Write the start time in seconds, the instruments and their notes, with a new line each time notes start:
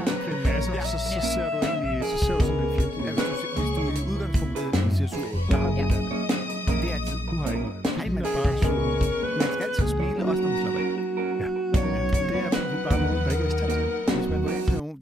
Already playing: reed electric piano A#2 F#3 C#4 E4 G#4, string section C#5 A#5
0.06 alto saxophone B4, snare, closed hi-hat
0.28 muted clean electric guitar stroke
0.45 fingered electric bass A#1, clean electric guitar C#4 E4 A#4, alto saxophone C#5, kick, closed hi-hat, muted conga, high conga, low conga
0.67 muted clean electric guitar stroke
0.84 alto saxophone E5, muted clean electric guitar stroke, closed hi-hat
1.06 muted clean electric guitar stroke
1.23 clean electric guitar C#4 E4 A#4, closed hi-hat, muted conga, high conga
1.44 muted clean electric guitar stroke
1.62 muted fingered electric bass stroke, muted clean electric guitar stroke, snare, closed hi-hat, muted conga, high conga
1.84 fingered electric bass A#1
2.00 clean electric guitar C#4 E4 A#4, alto saxophone G#4, open hi-hat, low conga
2.22 fingered electric bass C2, muted clean electric guitar stroke, kick
2.38 fingered electric bass C#2, reed electric piano E3 B3 C#4 D#5, clean electric guitar E4 G#4 B4, alto saxophone A#4, string section C#5 C#6, kick, closed hi-hat
2.43 reed electric piano F#4
2.49 reed electric piano G#4
2.78 kick, closed hi-hat
2.99 muted clean electric guitar stroke, muted fingered electric bass stroke, high conga
3.17 clean electric guitar E4 G#4 C#5, alto saxophone B4, snare, closed hi-hat, muted conga
3.56 fingered electric bass C#2, alto saxophone G#4, muted clean electric guitar stroke, closed hi-hat, muted conga, high conga, low conga
3.77 clean electric guitar E4 G#4 C#5
3.89 alto saxophone D#4
3.95 alto saxophone E4, muted clean electric guitar stroke, closed hi-hat
4.16 muted clean electric guitar stroke
4.34 kick, closed hi-hat, high conga
4.55 clean electric guitar E4 G#4 B4, closed hi-hat
4.73 fingered electric bass F#2, muted clean electric guitar stroke, snare, closed hi-hat, high conga
4.83 string section D#4 D#5
4.95 string section E4 E5
5.03 string section F#4 F#5
5.12 clean electric guitar E4 G#4 B4, string section G#4 G#5, open hi-hat, low conga
5.23 string section A#4 A#5
5.33 fingered electric bass F1, string section B4 B5, muted clean electric guitar stroke
5.42 string section C#5 C#6
5.49 fingered electric bass F#1, reed electric piano F#3 A#3 C#4 E4, clean electric guitar C#4 E4 A#4, string section D#5 D#6, kick, closed hi-hat, muted conga
5.54 reed electric piano G#4
5.72 muted clean electric guitar stroke
5.90 muted clean electric guitar stroke, kick, closed hi-hat
6.11 clean electric guitar C#4 E4 C#5, muted fingered electric bass stroke, high conga
6.29 snare, closed hi-hat, muted conga
6.50 muted clean electric guitar stroke, closed hi-hat
6.67 fingered electric bass A#1, clean electric guitar C#4 E4 A#4, kick, closed hi-hat, muted conga, high conga, low conga
6.89 muted clean electric guitar stroke
7.06 muted clean electric guitar stroke, closed hi-hat, muted conga
7.28 muted clean electric guitar stroke
7.45 clean electric guitar C#4 E4 A#4, closed hi-hat, muted conga, high conga
7.66 muted clean electric guitar stroke
7.84 muted clean electric guitar stroke, muted fingered electric bass stroke, snare, closed hi-hat, muted conga, high conga
8.06 fingered electric bass A#1
8.23 clean electric guitar C#4 E4 A#4, alto saxophone G#4, open hi-hat, muted conga, low conga
8.44 fingered electric bass C2, muted clean electric guitar stroke, kick
8.60 fingered electric bass C#2, reed electric piano E3 B3 C#4 D#5, clean electric guitar E4 G#4 B4, alto saxophone A#4, string section C#5 C#6, kick, closed hi-hat, muted conga
8.65 reed electric piano G#4
9.01 kick, closed hi-hat
9.22 alto saxophone B4, muted clean electric guitar stroke, muted fingered electric bass stroke, high conga
9.40 clean electric guitar E4 G#4 C#5, snare, closed hi-hat
9.61 closed hi-hat
9.79 fingered electric bass C#2, alto saxophone G#4, muted clean electric guitar stroke, kick, closed hi-hat, high conga, low conga
10.00 clean electric guitar E4 G#4 C#5, low conga
10.16 reed electric piano F#3 A#3 C#4 D#4, alto saxophone F#4, string section A#4 A#5, muted clean electric guitar stroke
10.21 reed electric piano E4
10.27 reed electric piano F#4
10.39 muted clean electric guitar stroke
10.78 clean electric guitar C#4 F#4 A#4
10.96 alto saxophone F#4, muted clean electric guitar stroke
11.17 clean electric guitar C#4 F#4 A#4
11.35 muted clean electric guitar stroke
11.56 muted clean electric guitar stroke
11.72 fingered electric bass B1, reed electric piano F#3 B3 C#4 D#4, string section B3 D#4 F#5, clean electric guitar D#4 F#4 A#4, alto saxophone C#5, kick, closed hi-hat, muted conga
11.77 reed electric piano F#4
11.95 muted clean electric guitar stroke
12.13 muted clean electric guitar stroke, kick, closed hi-hat
12.34 clean electric guitar D#4 F#4 B4, muted fingered electric bass stroke, high conga
12.51 alto saxophone B4, snare, closed hi-hat, muted conga
12.73 muted clean electric guitar stroke
12.91 fingered electric bass D#2, clean electric guitar D#4 F#4 A#4, kick, closed hi-hat, muted conga, high conga, low conga
13.12 muted clean electric guitar stroke, low conga
13.30 alto saxophone A#4, muted clean electric guitar stroke, closed hi-hat, muted conga
13.51 muted clean electric guitar stroke
13.68 clean electric guitar D#4 F#4 A#4, closed hi-hat, high conga
13.89 muted clean electric guitar stroke
14.07 reed electric piano F#3 B3 C#4 D4 A#4, alto saxophone F#4, muted clean electric guitar stroke, muted fingered electric bass stroke, snare, closed hi-hat, muted conga, high conga
14.15 reed electric piano D#4
14.29 fingered electric bass D#2
14.46 clean electric guitar D#4 F#4 A#4, open hi-hat, muted conga, low conga
14.67 fingered electric bass C2, muted clean electric guitar stroke, kick